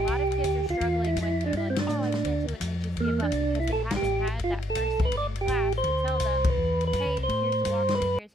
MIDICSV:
0, 0, Header, 1, 4, 480
1, 0, Start_track
1, 0, Tempo, 360360
1, 125, Time_signature, 4, 2, 24, 8
1, 10906, End_track
2, 0, Start_track
2, 0, Title_t, "Tonewheel organ"
2, 0, Program_c, 0, 16
2, 0, Note_on_c, 0, 67, 94
2, 881, Note_off_c, 0, 67, 0
2, 935, Note_on_c, 0, 65, 79
2, 1420, Note_off_c, 0, 65, 0
2, 1428, Note_on_c, 0, 64, 75
2, 1583, Note_off_c, 0, 64, 0
2, 1634, Note_on_c, 0, 64, 72
2, 1921, Note_off_c, 0, 64, 0
2, 1940, Note_on_c, 0, 62, 69
2, 2065, Note_off_c, 0, 62, 0
2, 2091, Note_on_c, 0, 64, 83
2, 2247, Note_off_c, 0, 64, 0
2, 2265, Note_on_c, 0, 60, 53
2, 2373, Note_off_c, 0, 60, 0
2, 2389, Note_on_c, 0, 62, 69
2, 3279, Note_off_c, 0, 62, 0
2, 4000, Note_on_c, 0, 58, 79
2, 4275, Note_off_c, 0, 58, 0
2, 4295, Note_on_c, 0, 62, 89
2, 4780, Note_off_c, 0, 62, 0
2, 4793, Note_on_c, 0, 64, 80
2, 4945, Note_off_c, 0, 64, 0
2, 4962, Note_on_c, 0, 69, 89
2, 5094, Note_off_c, 0, 69, 0
2, 5278, Note_on_c, 0, 67, 88
2, 5705, Note_off_c, 0, 67, 0
2, 5912, Note_on_c, 0, 65, 84
2, 6046, Note_off_c, 0, 65, 0
2, 6259, Note_on_c, 0, 69, 88
2, 6676, Note_off_c, 0, 69, 0
2, 6729, Note_on_c, 0, 71, 87
2, 6872, Note_off_c, 0, 71, 0
2, 6891, Note_on_c, 0, 74, 97
2, 7021, Note_off_c, 0, 74, 0
2, 7206, Note_on_c, 0, 67, 85
2, 7629, Note_off_c, 0, 67, 0
2, 7694, Note_on_c, 0, 72, 89
2, 8653, Note_off_c, 0, 72, 0
2, 8654, Note_on_c, 0, 71, 86
2, 9119, Note_off_c, 0, 71, 0
2, 9155, Note_on_c, 0, 71, 93
2, 9565, Note_off_c, 0, 71, 0
2, 9634, Note_on_c, 0, 72, 89
2, 10583, Note_off_c, 0, 72, 0
2, 10589, Note_on_c, 0, 71, 99
2, 10906, Note_off_c, 0, 71, 0
2, 10906, End_track
3, 0, Start_track
3, 0, Title_t, "Tonewheel organ"
3, 0, Program_c, 1, 16
3, 103, Note_on_c, 1, 36, 62
3, 579, Note_off_c, 1, 36, 0
3, 589, Note_on_c, 1, 38, 78
3, 888, Note_off_c, 1, 38, 0
3, 912, Note_on_c, 1, 38, 35
3, 997, Note_off_c, 1, 38, 0
3, 1071, Note_on_c, 1, 40, 70
3, 1543, Note_off_c, 1, 40, 0
3, 1548, Note_on_c, 1, 41, 85
3, 2021, Note_off_c, 1, 41, 0
3, 2032, Note_on_c, 1, 43, 70
3, 2503, Note_off_c, 1, 43, 0
3, 2512, Note_on_c, 1, 45, 83
3, 2983, Note_off_c, 1, 45, 0
3, 2987, Note_on_c, 1, 38, 74
3, 3282, Note_off_c, 1, 38, 0
3, 3298, Note_on_c, 1, 38, 36
3, 3385, Note_off_c, 1, 38, 0
3, 3467, Note_on_c, 1, 41, 82
3, 3940, Note_off_c, 1, 41, 0
3, 3941, Note_on_c, 1, 40, 67
3, 4417, Note_off_c, 1, 40, 0
3, 4423, Note_on_c, 1, 36, 81
3, 4898, Note_off_c, 1, 36, 0
3, 4899, Note_on_c, 1, 34, 78
3, 5202, Note_off_c, 1, 34, 0
3, 5219, Note_on_c, 1, 34, 37
3, 5306, Note_off_c, 1, 34, 0
3, 5367, Note_on_c, 1, 33, 91
3, 5849, Note_off_c, 1, 33, 0
3, 5850, Note_on_c, 1, 31, 74
3, 6331, Note_off_c, 1, 31, 0
3, 6331, Note_on_c, 1, 35, 74
3, 6634, Note_off_c, 1, 35, 0
3, 6650, Note_on_c, 1, 35, 35
3, 6739, Note_off_c, 1, 35, 0
3, 6814, Note_on_c, 1, 31, 75
3, 7293, Note_off_c, 1, 31, 0
3, 7299, Note_on_c, 1, 33, 87
3, 7775, Note_off_c, 1, 33, 0
3, 7775, Note_on_c, 1, 38, 70
3, 8254, Note_off_c, 1, 38, 0
3, 8263, Note_on_c, 1, 36, 75
3, 8738, Note_off_c, 1, 36, 0
3, 8758, Note_on_c, 1, 40, 80
3, 9226, Note_off_c, 1, 40, 0
3, 9237, Note_on_c, 1, 42, 89
3, 9395, Note_off_c, 1, 42, 0
3, 9401, Note_on_c, 1, 38, 49
3, 9561, Note_on_c, 1, 36, 62
3, 9562, Note_off_c, 1, 38, 0
3, 9706, Note_on_c, 1, 45, 74
3, 9710, Note_off_c, 1, 36, 0
3, 10179, Note_off_c, 1, 45, 0
3, 10190, Note_on_c, 1, 43, 83
3, 10662, Note_off_c, 1, 43, 0
3, 10671, Note_on_c, 1, 42, 74
3, 10906, Note_off_c, 1, 42, 0
3, 10906, End_track
4, 0, Start_track
4, 0, Title_t, "Drums"
4, 101, Note_on_c, 9, 51, 51
4, 110, Note_on_c, 9, 36, 22
4, 234, Note_off_c, 9, 51, 0
4, 243, Note_off_c, 9, 36, 0
4, 422, Note_on_c, 9, 51, 39
4, 555, Note_off_c, 9, 51, 0
4, 586, Note_on_c, 9, 44, 50
4, 586, Note_on_c, 9, 51, 55
4, 592, Note_on_c, 9, 36, 19
4, 719, Note_off_c, 9, 44, 0
4, 719, Note_off_c, 9, 51, 0
4, 725, Note_off_c, 9, 36, 0
4, 915, Note_on_c, 9, 51, 38
4, 1048, Note_off_c, 9, 51, 0
4, 1078, Note_on_c, 9, 36, 20
4, 1082, Note_on_c, 9, 51, 51
4, 1211, Note_off_c, 9, 36, 0
4, 1215, Note_off_c, 9, 51, 0
4, 1390, Note_on_c, 9, 51, 38
4, 1524, Note_off_c, 9, 51, 0
4, 1552, Note_on_c, 9, 44, 58
4, 1552, Note_on_c, 9, 51, 57
4, 1555, Note_on_c, 9, 36, 16
4, 1685, Note_off_c, 9, 44, 0
4, 1685, Note_off_c, 9, 51, 0
4, 1688, Note_off_c, 9, 36, 0
4, 1874, Note_on_c, 9, 51, 36
4, 2007, Note_off_c, 9, 51, 0
4, 2036, Note_on_c, 9, 36, 16
4, 2036, Note_on_c, 9, 51, 49
4, 2169, Note_off_c, 9, 36, 0
4, 2170, Note_off_c, 9, 51, 0
4, 2349, Note_on_c, 9, 51, 62
4, 2353, Note_on_c, 9, 38, 66
4, 2482, Note_off_c, 9, 51, 0
4, 2486, Note_off_c, 9, 38, 0
4, 2515, Note_on_c, 9, 44, 56
4, 2648, Note_off_c, 9, 44, 0
4, 2682, Note_on_c, 9, 38, 25
4, 2815, Note_off_c, 9, 38, 0
4, 2826, Note_on_c, 9, 51, 39
4, 2842, Note_on_c, 9, 38, 36
4, 2959, Note_off_c, 9, 51, 0
4, 2975, Note_off_c, 9, 38, 0
4, 2993, Note_on_c, 9, 51, 53
4, 2994, Note_on_c, 9, 36, 20
4, 3126, Note_off_c, 9, 51, 0
4, 3127, Note_off_c, 9, 36, 0
4, 3308, Note_on_c, 9, 51, 42
4, 3441, Note_off_c, 9, 51, 0
4, 3472, Note_on_c, 9, 36, 17
4, 3474, Note_on_c, 9, 44, 48
4, 3474, Note_on_c, 9, 51, 62
4, 3605, Note_off_c, 9, 36, 0
4, 3607, Note_off_c, 9, 44, 0
4, 3607, Note_off_c, 9, 51, 0
4, 3778, Note_on_c, 9, 51, 36
4, 3911, Note_off_c, 9, 51, 0
4, 3950, Note_on_c, 9, 36, 18
4, 3952, Note_on_c, 9, 51, 45
4, 4083, Note_off_c, 9, 36, 0
4, 4085, Note_off_c, 9, 51, 0
4, 4258, Note_on_c, 9, 51, 40
4, 4391, Note_off_c, 9, 51, 0
4, 4418, Note_on_c, 9, 44, 45
4, 4418, Note_on_c, 9, 51, 59
4, 4426, Note_on_c, 9, 36, 21
4, 4551, Note_off_c, 9, 44, 0
4, 4551, Note_off_c, 9, 51, 0
4, 4559, Note_off_c, 9, 36, 0
4, 4727, Note_on_c, 9, 51, 38
4, 4860, Note_off_c, 9, 51, 0
4, 4892, Note_on_c, 9, 51, 53
4, 4902, Note_on_c, 9, 36, 17
4, 5026, Note_off_c, 9, 51, 0
4, 5035, Note_off_c, 9, 36, 0
4, 5203, Note_on_c, 9, 51, 61
4, 5207, Note_on_c, 9, 38, 70
4, 5336, Note_off_c, 9, 51, 0
4, 5340, Note_off_c, 9, 38, 0
4, 5373, Note_on_c, 9, 44, 56
4, 5507, Note_off_c, 9, 44, 0
4, 5692, Note_on_c, 9, 51, 39
4, 5825, Note_off_c, 9, 51, 0
4, 5853, Note_on_c, 9, 51, 46
4, 5861, Note_on_c, 9, 36, 19
4, 5986, Note_off_c, 9, 51, 0
4, 5994, Note_off_c, 9, 36, 0
4, 6159, Note_on_c, 9, 51, 39
4, 6292, Note_off_c, 9, 51, 0
4, 6330, Note_on_c, 9, 44, 60
4, 6330, Note_on_c, 9, 51, 63
4, 6339, Note_on_c, 9, 36, 16
4, 6463, Note_off_c, 9, 44, 0
4, 6463, Note_off_c, 9, 51, 0
4, 6472, Note_off_c, 9, 36, 0
4, 6652, Note_on_c, 9, 51, 41
4, 6656, Note_on_c, 9, 36, 57
4, 6785, Note_off_c, 9, 51, 0
4, 6790, Note_off_c, 9, 36, 0
4, 6816, Note_on_c, 9, 51, 52
4, 6822, Note_on_c, 9, 36, 21
4, 6949, Note_off_c, 9, 51, 0
4, 6955, Note_off_c, 9, 36, 0
4, 7134, Note_on_c, 9, 51, 40
4, 7267, Note_off_c, 9, 51, 0
4, 7300, Note_on_c, 9, 44, 47
4, 7300, Note_on_c, 9, 51, 54
4, 7307, Note_on_c, 9, 36, 21
4, 7433, Note_off_c, 9, 44, 0
4, 7433, Note_off_c, 9, 51, 0
4, 7440, Note_off_c, 9, 36, 0
4, 7623, Note_on_c, 9, 51, 37
4, 7756, Note_off_c, 9, 51, 0
4, 7776, Note_on_c, 9, 51, 43
4, 7786, Note_on_c, 9, 36, 19
4, 7909, Note_off_c, 9, 51, 0
4, 7920, Note_off_c, 9, 36, 0
4, 8093, Note_on_c, 9, 51, 41
4, 8227, Note_off_c, 9, 51, 0
4, 8254, Note_on_c, 9, 44, 52
4, 8254, Note_on_c, 9, 51, 67
4, 8267, Note_on_c, 9, 36, 21
4, 8387, Note_off_c, 9, 44, 0
4, 8387, Note_off_c, 9, 51, 0
4, 8400, Note_off_c, 9, 36, 0
4, 8583, Note_on_c, 9, 51, 70
4, 8586, Note_on_c, 9, 36, 74
4, 8716, Note_off_c, 9, 51, 0
4, 8719, Note_off_c, 9, 36, 0
4, 9068, Note_on_c, 9, 51, 39
4, 9201, Note_off_c, 9, 51, 0
4, 9233, Note_on_c, 9, 44, 45
4, 9233, Note_on_c, 9, 51, 54
4, 9237, Note_on_c, 9, 36, 23
4, 9367, Note_off_c, 9, 44, 0
4, 9367, Note_off_c, 9, 51, 0
4, 9370, Note_off_c, 9, 36, 0
4, 9548, Note_on_c, 9, 51, 35
4, 9681, Note_off_c, 9, 51, 0
4, 9715, Note_on_c, 9, 36, 20
4, 9715, Note_on_c, 9, 51, 45
4, 9848, Note_off_c, 9, 36, 0
4, 9849, Note_off_c, 9, 51, 0
4, 10018, Note_on_c, 9, 51, 38
4, 10151, Note_off_c, 9, 51, 0
4, 10189, Note_on_c, 9, 44, 59
4, 10189, Note_on_c, 9, 51, 62
4, 10195, Note_on_c, 9, 36, 17
4, 10322, Note_off_c, 9, 44, 0
4, 10322, Note_off_c, 9, 51, 0
4, 10329, Note_off_c, 9, 36, 0
4, 10503, Note_on_c, 9, 51, 41
4, 10507, Note_on_c, 9, 38, 49
4, 10637, Note_off_c, 9, 51, 0
4, 10641, Note_off_c, 9, 38, 0
4, 10676, Note_on_c, 9, 36, 17
4, 10677, Note_on_c, 9, 51, 54
4, 10809, Note_off_c, 9, 36, 0
4, 10810, Note_off_c, 9, 51, 0
4, 10906, End_track
0, 0, End_of_file